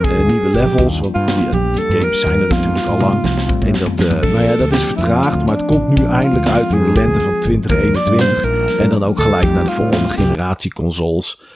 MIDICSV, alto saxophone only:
0, 0, Header, 1, 2, 480
1, 0, Start_track
1, 0, Tempo, 494234
1, 758, Time_signature, 7, 3, 24, 8
1, 10053, End_track
2, 0, Start_track
2, 0, Title_t, "Alto saxophone"
2, 0, Program_c, 0, 65
2, 40, Note_on_c, 0, 68, 81
2, 524, Note_on_c, 0, 67, 76
2, 538, Note_off_c, 0, 68, 0
2, 859, Note_off_c, 0, 67, 0
2, 1109, Note_on_c, 0, 65, 74
2, 1448, Note_off_c, 0, 65, 0
2, 1493, Note_on_c, 0, 67, 80
2, 1731, Note_on_c, 0, 69, 89
2, 1746, Note_off_c, 0, 67, 0
2, 1974, Note_on_c, 0, 70, 100
2, 1988, Note_off_c, 0, 69, 0
2, 2448, Note_on_c, 0, 65, 81
2, 2462, Note_off_c, 0, 70, 0
2, 3642, Note_off_c, 0, 65, 0
2, 4100, Note_on_c, 0, 69, 75
2, 4331, Note_off_c, 0, 69, 0
2, 4353, Note_on_c, 0, 69, 73
2, 4574, Note_off_c, 0, 69, 0
2, 4580, Note_on_c, 0, 67, 78
2, 4811, Note_off_c, 0, 67, 0
2, 4820, Note_on_c, 0, 65, 77
2, 5274, Note_off_c, 0, 65, 0
2, 5317, Note_on_c, 0, 62, 73
2, 5763, Note_off_c, 0, 62, 0
2, 5800, Note_on_c, 0, 62, 76
2, 6060, Note_on_c, 0, 65, 88
2, 6075, Note_off_c, 0, 62, 0
2, 6540, Note_on_c, 0, 68, 81
2, 6555, Note_off_c, 0, 65, 0
2, 6758, Note_off_c, 0, 68, 0
2, 6764, Note_on_c, 0, 68, 91
2, 7263, Note_off_c, 0, 68, 0
2, 7483, Note_on_c, 0, 70, 92
2, 7729, Note_on_c, 0, 74, 102
2, 7743, Note_off_c, 0, 70, 0
2, 7963, Note_off_c, 0, 74, 0
2, 7971, Note_on_c, 0, 72, 92
2, 8199, Note_on_c, 0, 70, 92
2, 8214, Note_off_c, 0, 72, 0
2, 8657, Note_off_c, 0, 70, 0
2, 8925, Note_on_c, 0, 69, 91
2, 9159, Note_on_c, 0, 67, 81
2, 9173, Note_off_c, 0, 69, 0
2, 9409, Note_on_c, 0, 65, 79
2, 9424, Note_off_c, 0, 67, 0
2, 9628, Note_off_c, 0, 65, 0
2, 9634, Note_on_c, 0, 65, 72
2, 9860, Note_off_c, 0, 65, 0
2, 9882, Note_on_c, 0, 67, 77
2, 10053, Note_off_c, 0, 67, 0
2, 10053, End_track
0, 0, End_of_file